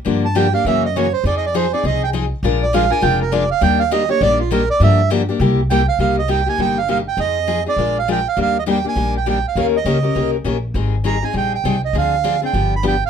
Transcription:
X:1
M:4/4
L:1/8
Q:"Swing" 1/4=202
K:Fdor
V:1 name="Accordion"
z =a g f _f e _d c | (3d e d c d e g z2 | z d f a g B d f | g f e _d =d F B d |
=e2 z4 g f | [K:Cm] f e g a g f f g | e3 d2 f g f | f e g a2 g g f |
f e4 z3 | z2 b a g g2 e | f3 g2 =b g f |]
V:2 name="Steel-string acoustic guitar"
[D,F,B,DG] z [D,F,B,DG] [B,DG] [_D,_F,B,_D_G] z [D,F,B,DG] z | [F,CEA] z [F,CEA] [CEA] [F,CEA] z [F,CEA] z | [F,A,DFB] z [F,A,DFB] [DFB] [F,A,DFB] z [F,A,DFB] z | [E,G,B,DG] z [E,G,B,DG] [B,DG] [E,G,B,DG] z [E,G,B,DG] z |
[D,F,B,DG] z [D,F,B,DG] [B,DG] [C,G,B,=EG] z [C,G,B,EG] z | [K:Cm] [C,G,B,EG] z [C,G,B,EG] [B,EG] [C,G,B,EG] z [C,G,B,EG] z | [F,CEA] z [F,CEA] [CEA] [F,A,DFB] z [F,A,DFB] z | [E,G,B,DG] z [E,G,B,DG] [B,DG] [E,G,B,DG] z [E,G,B,DG] z |
[E,B,_DGB] z [E,B,DGB] [DGB] [E,B,DGB] z [E,B,DGB] z | [E,G,CEA] z [E,G,CEA] [CEA] [E,G,CEA] z [E,G,CEA] z | [D,F,CDA] z [D,F,CDA] [CDA] [D,F,=B,DG] z [D,F,B,DG] z |]
V:3 name="Upright bass" clef=bass
G,,4 _G,,4 | F,,4 C,,4 | B,,,4 F,,,4 | E,,4 B,,,4 |
G,,4 C,,4 | [K:Cm] C,,4 G,,,4 | F,,4 B,,,4 | E,,4 B,,,4 |
E,,2 _D,,2 C,,2 B,,,2 | A,,,4 B,,,2 C,,2 | D,,4 G,,,4 |]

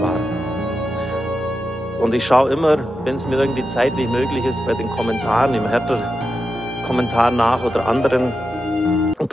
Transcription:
X:1
M:3/4
L:1/16
Q:1/4=60
K:Bbdor
V:1 name="Violin"
d8 z4 | b6- b g f4 | g6 f e f4 |]
V:2 name="Harp"
[B,,,^A] F,, _A, F B d B d B F A, F,, | (3B,,,2 G2 F,,2 (3G2 A2 G2 (3B,,,2 D2 [Ae]2 | (3B,,,2 F2 F,,2 (3F2 G2 F2 (3A2 E2 F,,2 |]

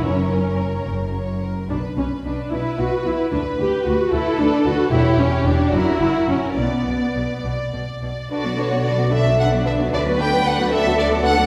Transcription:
X:1
M:6/8
L:1/16
Q:3/8=74
K:Bm
V:1 name="Violin section"
c2 ^A2 c2 A2 c2 A2 | B2 B2 B2 B2 B2 B2 | B2 B2 B2 B2 B2 B2 | c2 c2 c2 ^A2 A2 A2 |
d2 d2 d2 d2 d2 d2 | d2 c2 d2 e2 f2 e2 | d2 g2 f2 e2 d2 f2 |]
V:2 name="Violin section"
^A8- A z3 | z6 B6 | B6 A6 | G6 F6 |
d8- d z3 | [DB] [Fd] [DB] [Fd] [DB] [Fd] [DB] [Fd] [DB] [Fd] [DB] [Fd] | [DB] [Fd] [DB] [Fd] [DB] [Fd] [DB] [Fd] [DB] [Fd] [DB] [Fd] |]
V:3 name="Viola section"
C6 z6 | D2 C2 D2 E2 F2 E2 | D2 G2 F2 E2 D2 F2 | E2 C2 D2 E4 C2 |
B,6 z6 | [D,D] [F,B,] [D,D] [F,B,] [D,D] [F,B,] [D,D] [F,B,] [D,D] [F,B,] [D,D] [F,B,] | [D,D] [F,B,] [D,D] [F,B,] [D,D] [F,B,] [D,D] [F,B,] [D,D] [F,B,] [D,D] [F,B,] |]
V:4 name="Cello section" clef=bass
F,,6 F,,6 | B,,2 B,,2 B,,2 B,,2 B,,2 B,,2 | D,,2 D,,2 D,,2 D,,2 D,,2 D,,2 | E,,2 E,,2 E,,2 F,,2 F,,2 F,,2 |
B,,2 B,,2 B,,2 B,,2 B,,2 B,,2 | F6 D6 | B6 A6 |]
V:5 name="Double bass section" clef=bass
F,,,6 F,,,6 | B,,,2 B,,,2 B,,,2 B,,,2 B,,,2 B,,,2 | D,,2 D,,2 D,,2 D,,2 D,,2 D,,2 | E,,,2 E,,,2 E,,,2 F,,,2 F,,,2 F,,,2 |
B,,,2 B,,,2 B,,,2 B,,,2 B,,,2 B,,,2 | B,,,12 | D,,12 |]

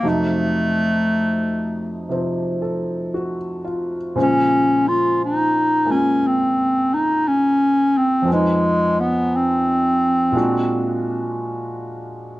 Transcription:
X:1
M:4/4
L:1/16
Q:"Swing" 1/4=58
K:Bbm
V:1 name="Clarinet"
=A,8 z8 | D2 F2 E2 D2 C2 E2 D2 C2 | A,2 _C2 =C8 z4 |]
V:2 name="Grand piano"
z8 z2 =A2 G2 F2- | F z12 z3 | z16 |]
V:3 name="Grand piano" clef=bass
[F,,C,G,=A,E]8 [C,F,C]8 | [B,,D,F,A,c]6 [A,B,F]8- [A,B,F]2 | [F,,F,A,E_c]8 [B,,A,=DFG]8 |]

